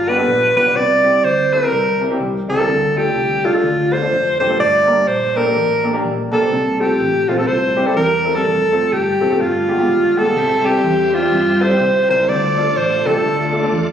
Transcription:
Already playing: G1 G2 F4
0.08 B3 D4 F4 G4 B4
0.18 B3 D4 F4 A4
0.28 A#1
0.56 B1 B3 D4 F4 G4 B4
0.65 B3 D4 F4 G4
0.76 C2 C3 D5
1.04 G3 C4 E4 G4
1.24 D2 C5
1.52 G3 C4 E4 A4 A#4
1.62 G3 C4 E4 A4
1.72 C2
2.01 G3 C4 E4 A#4
2.10 G3 C4 E4 G4
2.20 C2
2.48 C#2 G3 C4 E4 G4 A4
2.57 G3 C4 E4 A#4
2.68 D2 D3
2.96 A3 D4 F4 G4 A4
3.16 C2
3.44 A3 D4 F4 A4
3.54 A3 D4 F4 A4
3.64 D2
3.93 A3 D4 F4 C5
4.02 A3 D4 F4 C5
4.12 F1
4.40 F#1 A3 D4 F4 G4 C5
4.49 A3 D4 F4 A4
4.59 G1 G2 D5
4.87 A#3 D4 G4 A#4
5.07 A#1 C5
5.36 A#3 D4 G4 A4 A#4
5.45 A#3 D4 G4 A4
5.56 A1
5.83 A#3 D4 G4 A4
5.93 A#3 D4 G4 A#4
6.04 A#1
6.31 B1 A#3 D4 G4 A4 A#4
6.41 A#3 D4 G4 C5
6.51 C2 C3
6.80 A3 C4 F4 G4 A4
7.00 A1
7.28 A#1 A3 C4 F4 C5
7.38 A3 C4 F4 A4
7.47 C2 C3 C5
7.76 G3 C4 E4 G4
7.86 G3 C4 E4 G4 A4
7.96 E2 A#4
8.25 G3 C4 E4 A4
8.34 G3 C4 E4 A4
8.45 F1
8.72 A3 C4 F4 A4
8.93 G1 G4
9.20 F1 A3 C4 F4 A4
9.30 A3 C4 F4 A4
9.39 G1 G2 F4
9.68 G#3 B3 F4 G4
9.78 G#3 B3 F4 G4
9.89 G#1
10.16 G#3 B3 F4 G4 A4
10.26 G#3 B3 F4 G#4
10.36 C2 C3 C4 G4 E5
10.64 G3 C4 E4 G4
10.84 E2
11.13 G3 C4 E4 F4 G4
11.22 G3 C4 E4 G4
11.32 G2
11.61 G3 C4 E4 A4 C5
11.70 G3 C4 E4 G4
11.80 C2
12.08 C#2 G3 C4 E4 A#4 C5
12.19 G3 C4 E4 A#4
12.28 D2 D3 A3 D4 E4 D5
12.35 F4
12.56 A3 D4 F4 A4
12.76 A1 C5
13.05 C2 A3 D4 F4 G4 A4
13.15 A3 D4 F4 A4
13.24 D2
13.52 A3 D4 F4 A4
13.62 A3 D4 F4 A4
13.72 E2

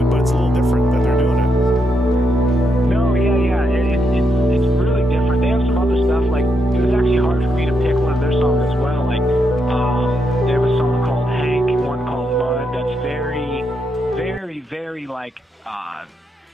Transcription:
Already playing: B1 B2 B3 E4 G4 A4 D5
0.25 A4
0.74 A4
2.12 B4
3.03 G4
3.49 G4
3.97 F#4
4.43 A4
5.82 G4
6.28 G4
6.73 F#4
7.63 G4
8.12 A4
9.04 A4
9.51 B4
10.41 G4
11.35 F#4
11.82 B4
13.20 A4
14.12 G4

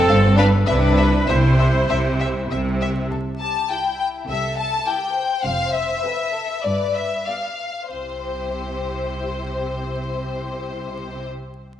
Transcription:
Already playing: C4 A4
0.08 G1 G2 F5
0.37 D4 B4 F5
0.66 C2 C3 D4 B4 E5
0.97 E5
1.28 C2 C3 E4 C5 E5
1.59 E5
1.89 C2 C3 E5
2.20 E5
2.50 C2 C3 E5
2.81 E5
3.11 C2 C3 A4
3.40 G4 A5
3.69 E4 G4 G5
3.99 G5
4.28 C2 C3 A4 E5
4.58 A5
4.86 E4 G4 A#4 G5
5.16 C5
5.44 F1 F2 F5
5.73 E5
6.03 C4 A4 B4
6.33 A4
6.62 G1 G2 B4 D5
6.94 E5
7.26 B3 G4 D5 F5
7.91 C2 C3 C4 E4 G4 C5

